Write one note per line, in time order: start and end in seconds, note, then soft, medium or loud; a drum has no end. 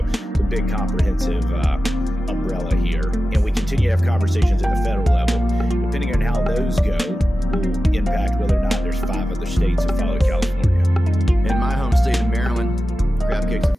0.00 0.13 D1 loud
0.00 0.56 D3 medium
0.00 0.98 F#3 medium
0.00 0.99 A#3 medium
0.00 2.67 A#3 medium
0.00 4.38 C4 medium
0.00 0.96 D4 medium
0.00 0.98 D#4 medium
0.14 snare loud
0.14 closed hi-hat medium
0.35 0.97 D1 loud
0.35 kick medium
0.35 closed hi-hat medium
0.56 closed hi-hat medium
0.77 0.99 C4 medium
0.77 closed hi-hat medium
0.88 closed hi-hat medium
0.99 1.33 D#1 loud
0.99 2.69 D#3 medium
0.99 4.39 G3 medium
0.99 2.27 D#4 medium
0.99 4.39 F4 medium
0.99 kick loud
0.99 closed hi-hat medium
1.20 1.83 C4 medium
1.20 closed hi-hat medium
1.31 1.62 A#1 loud
1.42 closed hi-hat medium
1.64 2.67 D#1 loud
1.64 kick loud
1.64 closed hi-hat medium
1.85 2.70 C4 medium
1.85 snare loud
1.85 closed hi-hat medium
2.07 closed hi-hat medium
2.28 2.71 D#4 medium
2.28 closed hi-hat medium
2.49 closed hi-hat medium
2.60 closed hi-hat medium
2.71 3.32 F1 loud
2.71 4.40 D#3 medium
2.71 3.99 F3 medium
2.71 4.40 A3 medium
2.71 closed hi-hat medium
2.92 closed hi-hat soft
3.03 closed hi-hat medium
3.13 4.42 A3 medium
3.13 closed hi-hat medium
3.35 3.76 F1 loud
3.35 kick loud
3.35 open hi-hat medium
3.57 snare loud
3.57 closed hi-hat medium
3.78 4.40 F2 loud
3.78 kick medium
3.78 closed hi-hat medium
3.99 closed hi-hat medium
4.21 4.42 D#4 medium
4.21 closed hi-hat medium
4.28 closed hi-hat medium
4.35 closed hi-hat medium
4.42 5.04 G1 loud
4.42 7.82 F3 medium
4.42 6.12 G3 medium
4.42 9.52 A#3 medium
4.42 6.12 F4 medium
4.42 5.69 F4 loud
4.42 6.12 A4 medium
4.42 kick loud
4.42 closed hi-hat medium
4.63 5.27 A#3 medium
4.63 5.04 G5 medium
4.63 closed hi-hat medium
4.85 closed hi-hat medium
5.06 6.10 A#1 loud
5.06 5.67 F5 medium
5.06 kick loud
5.06 closed hi-hat medium
5.28 6.14 A#3 loud
5.28 snare loud
5.28 closed hi-hat medium
5.49 closed hi-hat medium
5.60 cross-stick medium
5.70 6.13 F4 medium
5.70 closed hi-hat medium
5.92 closed hi-hat medium
6.03 closed hi-hat medium
6.13 6.75 D1 loud
6.13 7.42 D3 medium
6.13 7.83 F#3 medium
6.13 11.24 C4 medium
6.13 7.83 D#4 medium
6.13 closed hi-hat medium
6.35 6.75 D#5 medium
6.35 closed hi-hat medium
6.46 cross-stick loud
6.56 7.85 A#3 medium
6.56 closed hi-hat medium
6.78 6.98 D1 loud
6.78 7.38 D5 medium
6.78 kick loud
6.78 closed hi-hat medium
6.99 snare loud
6.99 closed hi-hat medium
7.21 7.82 D1 loud
7.21 kick loud
7.21 closed hi-hat medium
7.42 closed hi-hat medium
7.53 cross-stick loud
7.63 7.85 C4 medium
7.63 closed hi-hat medium
7.74 closed hi-hat medium
7.85 8.19 D#1 loud
7.85 11.24 D#3 medium
7.85 12.95 G3 medium
7.85 9.13 D#4 loud
7.85 9.55 F4 medium
7.85 kick loud
7.85 closed hi-hat medium
8.06 8.69 C4 medium
8.06 8.47 F5 medium
8.06 closed hi-hat medium
8.17 8.48 A#1 loud
8.28 closed hi-hat medium
8.49 9.52 D#1 loud
8.49 9.10 D#5 medium
8.49 kick loud
8.49 closed hi-hat medium
8.70 9.56 C4 medium
8.70 snare loud
8.70 closed hi-hat medium
8.92 closed hi-hat medium
9.03 cross-stick medium
9.13 9.57 D#4 medium
9.13 closed hi-hat medium
9.35 closed hi-hat medium
9.46 closed hi-hat medium
9.56 10.18 F1 loud
9.56 10.85 F3 medium
9.56 12.96 F4 medium
9.56 12.96 A4 medium
9.56 closed hi-hat medium
9.78 10.18 D5 medium
9.78 closed hi-hat soft
9.88 cross-stick medium
9.88 closed hi-hat medium
9.99 11.28 A3 loud
9.99 closed hi-hat medium
10.20 10.62 F1 loud
10.20 10.81 C5 medium
10.20 kick loud
10.20 open hi-hat medium
10.42 snare loud
10.42 closed hi-hat medium
10.64 11.25 F2 loud
10.64 kick loud
10.64 closed hi-hat medium
10.85 closed hi-hat medium
10.96 cross-stick loud
11.06 11.28 D#4 medium
11.06 closed hi-hat medium
11.14 closed hi-hat medium
11.21 closed hi-hat medium
11.28 11.90 G1 loud
11.28 13.75 F3 medium
11.28 12.98 A#3 medium
11.28 12.55 F4 loud
11.28 kick loud
11.28 closed hi-hat medium
11.49 12.12 A#3 medium
11.49 11.90 G5 medium
11.49 closed hi-hat medium
11.71 closed hi-hat medium
11.92 12.95 A#1 loud
11.92 12.53 F5 medium
11.92 kick loud
11.92 closed hi-hat medium
12.13 12.99 A#3 medium
12.13 snare loud
12.13 closed hi-hat medium
12.35 closed hi-hat medium
12.46 cross-stick medium
12.56 12.99 F4 medium
12.56 closed hi-hat medium
12.78 closed hi-hat medium
12.89 closed hi-hat medium
12.99 13.61 D1 loud
12.99 13.75 D3 medium
12.99 13.75 F#3 medium
12.99 13.75 A#3 medium
12.99 13.75 C4 medium
12.99 13.75 D#4 medium
12.99 closed hi-hat medium
13.20 13.61 D#5 medium
13.20 closed hi-hat medium
13.32 cross-stick medium
13.42 13.75 A#3 medium
13.42 closed hi-hat medium
13.64 13.75 D1 loud
13.64 13.75 D5 medium
13.64 kick loud
13.64 closed hi-hat medium